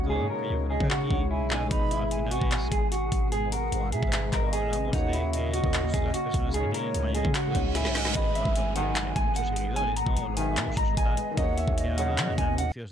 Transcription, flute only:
0.30 C#5
0.70 D#5
0.91 F#5
1.30 G#5
1.51 G#5
1.71 B5
2.11 G#5
3.52 F#5
3.93 E5
4.33 D#5
4.93 F#5
5.33 D#5
6.74 C#5
7.15 D#5
7.35 F#5
7.74 G#5
7.95 G#5
8.15 B5
8.55 G#5
9.96 F#5
10.37 E5
10.77 D#5
11.37 F#5
11.78 D#5

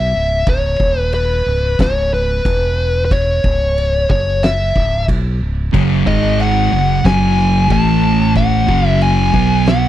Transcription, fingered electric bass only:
Already playing: B1
0.14 C#1
0.47 C#1
0.80 D#1
1.46 C#1
1.79 C#1
2.45 E1
3.44 C#1
4.10 F#1
4.76 C#1
5.08 B1
5.41 C#1
5.74 F#1
6.07 G#1
6.72 F#1
7.05 F#1
7.70 A1
8.68 F#1
9.34 B1

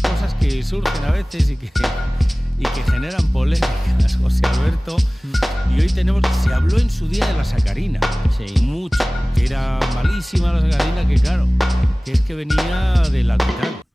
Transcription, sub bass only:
Already playing: A1
0.28 D1
1.76 E1
2.07 E1
3.19 B1
3.55 F#1
3.86 B1
5.34 F#1
5.65 B1
6.54 E2
6.68 F#1
6.77 D1
7.13 A1
7.44 D1
8.92 E1
9.23 E1
10.35 B1
10.72 F#1
11.02 B1
12.50 F#1
12.81 B1

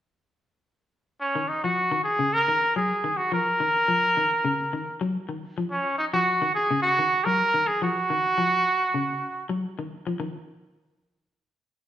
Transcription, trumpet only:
1.21 C#4
1.49 D#4
1.64 F#4
2.04 G#4
2.34 A#4
2.76 G#4
3.17 F#4
3.34 A#4
5.71 C#4
5.98 D#4
6.14 F#4
6.55 G#4
6.83 F#4
7.25 A#4
7.67 G#4
7.84 F#4

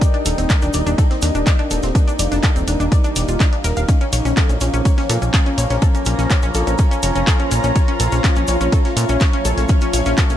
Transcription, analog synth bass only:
0.26 D#1
0.38 D#1
0.62 D#1
0.74 D#1
0.87 D#1
1.22 D#2
1.35 D#1
1.71 D#1
1.83 D#1
2.19 F1
2.32 F1
2.56 D#1
2.68 D#1
2.80 D#1
3.16 D#1
3.29 D#1
3.64 D#1
3.77 D#1
4.13 A#1
4.25 A#1
4.49 A#1
4.61 A#1
4.74 A#1
5.09 A#2
5.22 A#1
5.58 A#1
5.70 A#1
6.06 A#1
6.19 A#1
6.43 A#1
6.55 A#1
6.67 A#1
7.03 F1
7.16 F1
7.52 A#1
7.64 A#1
8.00 A#1
8.12 A#1
8.37 A#1
8.48 A#1
8.61 A#1
8.97 A#2
9.09 A#1
9.45 A#1
9.57 A#1
9.93 A#1
10.06 A#1
10.30 A#1

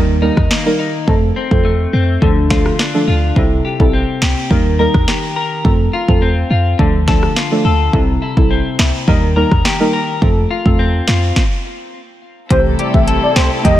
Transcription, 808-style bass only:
Already playing: D#2
0.37 D#2
1.08 F2
1.51 E2
1.93 F2
2.22 D2
3.08 D2
3.36 C2
3.80 A#1
4.22 C2
4.51 D#2
4.94 D#2
5.65 F2
6.08 E2
6.50 F2
6.79 D2
7.65 D2
7.93 C2
8.37 A#1
8.79 C2
9.08 D#2
9.52 D#2
10.22 F2
10.66 E2
11.08 F2
12.51 C2
12.94 A#1
13.36 C2
13.65 D#2

